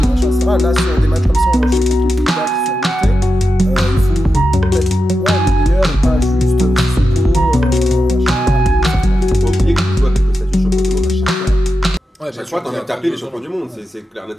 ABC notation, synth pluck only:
X:1
M:4/4
L:1/8
Q:1/4=160
K:Blyd
V:1 name="Synth pluck" clef=bass
z8 | z8 | F,, F,, F,, F, F,, F,,2 C, | F,, F,, F,, F, F,, F,,2 C, |
B,, B,, B,, F, B,, B,,2 D, | B,, B,, B,, F, B,, B,,2 D, | z8 | z8 |]